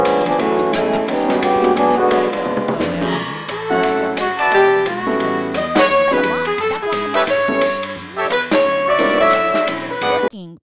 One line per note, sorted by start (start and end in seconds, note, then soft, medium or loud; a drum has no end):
0.00 0.27 C#3 medium
0.00 0.24 F3 medium
0.00 0.24 G#3 medium
0.00 0.24 B3 medium
0.00 0.24 C#4 loud
0.04 0.38 D2 medium
0.04 0.27 F3 medium
0.04 0.27 B3 medium
0.04 0.28 D4 medium
0.04 kick soft
0.04 hi-hat pedal medium
0.04 ride medium
0.26 0.38 F3 medium
0.26 0.38 B3 medium
0.26 0.38 D4 medium
0.26 0.38 G#4 medium
0.26 ride soft
0.38 0.72 F#2 medium
0.38 0.74 E3 medium
0.38 0.58 F#3 medium
0.38 0.61 F#3 medium
0.38 0.58 A3 soft
0.38 0.73 A3 loud
0.38 0.62 A3 medium
0.38 0.58 C#4 medium
0.38 0.73 C#4 medium
0.38 0.58 E4 soft
0.38 0.62 E4 medium
0.38 0.73 F#4 loud
0.38 0.58 G#4 medium
0.38 0.63 G#4 soft
0.38 kick soft
0.38 ride medium
0.73 1.06 E2 medium
0.73 0.96 F#3 medium
0.73 1.08 G#3 medium
0.73 0.96 A3 medium
0.73 1.08 A3 medium
0.73 1.07 C#4 medium
0.73 1.08 E4 medium
0.73 0.97 E4 medium
0.73 0.97 G#4 medium
0.73 kick soft
0.73 snare soft
0.73 hi-hat pedal soft
0.73 ride medium
0.95 kick medium
0.95 ride soft
1.07 1.41 D#2 medium
1.07 1.30 D#3 medium
1.07 1.40 G3 medium
1.07 1.30 B3 medium
1.07 1.40 B3 medium
1.07 1.40 C#4 medium
1.07 1.31 C#4 medium
1.07 1.40 D#4 loud
1.07 1.31 G4 medium
1.07 kick soft
1.07 ride medium
1.28 1.40 G3 medium
1.28 1.40 B3 medium
1.28 1.40 C#4 medium
1.28 1.40 D#4 medium
1.28 1.41 F#4 medium
1.28 snare soft
1.28 ride soft
1.41 1.75 G2 loud
1.41 1.76 C#3 loud
1.41 1.65 D#3 medium
1.41 1.75 B3 medium
1.41 1.65 B3 medium
1.41 1.65 C#4 medium
1.41 1.76 F#4 medium
1.41 1.76 G4 loud
1.41 1.66 G4 medium
1.41 kick soft
1.41 hi-hat pedal medium
1.41 ride medium
1.63 1.75 G#3 medium
1.63 1.75 A#3 medium
1.63 1.75 B3 medium
1.63 1.75 D4 medium
1.63 1.75 F#4 medium
1.63 ride soft
1.76 1.99 G#2 medium
1.76 2.09 G#2 medium
1.76 1.96 F#3 medium
1.76 1.99 F#3 soft
1.76 1.96 B3 medium
1.76 2.00 B3 medium
1.76 1.96 D4 medium
1.76 2.00 D4 medium
1.76 1.96 G#4 loud
1.76 kick soft
1.76 ride medium
1.97 2.29 D3 medium
1.97 2.29 G#3 medium
1.97 2.29 B3 medium
1.97 2.30 F#4 loud
2.10 2.44 F#2 medium
2.10 2.33 G#2 medium
2.10 2.34 F#3 medium
2.10 2.34 B3 medium
2.10 2.35 D4 medium
2.10 kick soft
2.10 hi-hat pedal soft
2.10 ride medium
2.30 2.96 G#3 medium
2.30 2.96 B3 medium
2.30 2.96 D4 medium
2.30 2.96 F4 medium
2.30 ride soft
2.44 2.65 C#2 medium
2.44 2.67 C#3 medium
2.44 2.68 F3 medium
2.44 2.68 B3 medium
2.44 2.69 D4 medium
2.44 mid tom soft
2.57 mid tom medium
2.66 muted upright bass stroke soft
2.66 mid tom medium
2.79 3.12 F2 medium
2.79 3.02 C#3 medium
2.79 3.02 F3 medium
2.79 3.02 B3 medium
2.79 3.03 D4 medium
2.79 snare medium
2.79 hi-hat pedal medium
3.01 3.12 F#3 medium
3.01 3.13 A3 medium
3.01 3.13 C#4 medium
3.01 3.13 E4 medium
3.01 3.13 G#4 medium
3.01 kick medium
3.01 crash medium
3.14 3.47 C#2 medium
3.14 kick soft
3.48 3.81 A1 medium
3.48 4.14 A4 medium
3.48 kick soft
3.48 hi-hat pedal soft
3.48 ride medium
3.69 4.15 F#3 medium
3.69 4.14 A3 medium
3.69 4.15 C#4 medium
3.69 4.14 E4 medium
3.69 4.15 A4 medium
3.69 4.14 C#5 medium
3.69 4.14 E5 medium
3.69 4.14 F#5 medium
3.83 4.16 G#1 medium
3.83 kick soft
3.83 ride medium
4.17 4.50 F#1 medium
4.17 4.51 F#4 medium
4.17 kick soft
4.17 hi-hat pedal medium
4.17 ride medium
4.38 4.83 B4 medium
4.38 4.83 D5 medium
4.38 4.83 E5 medium
4.38 4.83 A5 medium
4.38 ride soft
4.51 4.84 E1 medium
4.51 4.85 G4 loud
4.51 kick soft
4.51 ride medium
4.85 5.19 B1 medium
4.85 5.51 F#4 medium
4.85 kick soft
4.85 hi-hat pedal medium
4.85 ride medium
5.06 5.51 G3 medium
5.06 5.52 B3 medium
5.06 5.51 C#4 medium
5.06 5.52 E4 medium
5.06 5.51 A4 medium
5.19 5.53 A1 medium
5.19 kick soft
5.19 ride medium
5.54 5.88 E2 medium
5.54 5.77 D#5 loud
5.54 kick soft
5.54 hi-hat pedal medium
5.54 ride medium
5.75 5.84 G#4 medium
5.75 5.84 B4 medium
5.75 5.84 D#5 medium
5.75 5.84 F#5 loud
5.75 snare medium
5.75 ride medium
5.79 6.10 C#5 loud
5.88 6.22 D#2 medium
6.10 6.22 F#3 medium
6.10 6.22 B3 medium
6.10 6.22 C#4 medium
6.10 6.22 D#4 medium
6.10 6.22 G#4 medium
6.10 6.46 B4 loud
6.23 6.56 E2 medium
6.23 kick soft
6.23 hi-hat pedal medium
6.23 ride medium
6.45 6.58 G#4 medium
6.45 ride soft
6.58 6.77 F#2 medium
6.58 6.79 A4 medium
6.58 kick soft
6.58 ride medium
6.79 7.15 G#4 medium
6.79 muted upright bass stroke soft
6.92 7.25 G#2 medium
6.92 kick soft
6.92 hi-hat pedal medium
6.92 ride medium
7.14 7.22 G4 medium
7.14 7.22 A4 medium
7.14 7.21 B4 medium
7.14 7.23 C#5 medium
7.14 7.22 E5 loud
7.14 ride soft
7.26 7.60 A2 medium
7.26 7.92 C#5 medium
7.26 kick soft
7.26 snare soft
7.26 ride medium
7.48 7.60 G3 medium
7.48 7.60 B3 medium
7.48 7.60 C#4 medium
7.48 7.60 E4 medium
7.48 7.60 A4 medium
7.48 kick medium
7.61 7.94 G2 medium
7.61 kick soft
7.61 hi-hat pedal soft
7.61 ride medium
7.83 ride medium
7.95 8.29 F#2 medium
7.95 kick soft
8.16 8.25 G4 medium
8.16 8.25 A4 medium
8.16 8.25 C#5 medium
8.16 8.25 E5 medium
8.30 8.63 E2 medium
8.30 8.41 B4 medium
8.30 kick soft
8.30 hi-hat pedal soft
8.30 ride medium
8.51 8.84 C#5 loud
8.51 snare medium
8.51 ride medium
8.63 8.97 D2 medium
8.63 8.86 D3 soft
8.63 8.87 F#3 soft
8.63 8.87 C#4 soft
8.63 8.88 E4 medium
8.85 9.18 F#4 medium
8.85 9.17 D5 medium
8.85 9.19 D5 loud
8.85 9.17 E5 medium
8.85 9.17 C#6 medium
8.98 9.32 C#2 medium
8.98 9.21 D3 medium
8.98 9.22 F#3 medium
8.98 9.18 G3 medium
8.98 9.22 C#4 medium
8.98 9.18 D4 medium
8.98 9.18 D#4 medium
8.98 9.22 E4 medium
8.98 9.18 F4 medium
8.98 9.18 A#4 medium
8.98 kick soft
8.98 hi-hat pedal medium
8.98 ride medium
9.19 9.50 F#3 medium
9.19 9.50 D4 medium
9.19 9.50 E4 medium
9.19 9.64 F#4 medium
9.19 9.50 A4 medium
9.19 9.64 C#5 medium
9.19 9.50 C#5 medium
9.19 9.64 D5 medium
9.19 9.64 E5 medium
9.19 9.68 E5 loud
9.19 ride soft
9.32 9.53 F#1 medium
9.32 9.55 D3 soft
9.32 9.56 F#3 soft
9.32 9.56 C#4 medium
9.32 9.57 E4 medium
9.32 kick soft
9.32 ride medium
9.54 muted upright bass stroke soft
9.54 snare soft
9.67 10.00 E1 medium
9.67 9.90 D3 medium
9.67 9.90 F#3 medium
9.67 9.90 C#4 medium
9.67 9.91 E4 medium
9.67 kick soft
9.67 hi-hat pedal soft
9.67 ride medium
9.91 10.28 B4 loud
10.01 10.21 G#1 medium
10.01 10.24 G#2 soft
10.01 10.25 F#3 soft
10.01 10.25 B3 soft
10.01 10.25 D4 medium
10.01 10.16 G#4 medium
10.01 10.16 B4 medium
10.01 10.16 D5 medium
10.01 10.16 F#5 medium
10.01 kick soft
10.01 ride medium
10.22 10.28 G#3 medium
10.22 10.28 B3 medium
10.22 10.28 D4 medium
10.22 10.28 F#4 medium
10.22 10.28 G#4 medium
10.22 muted upright bass stroke soft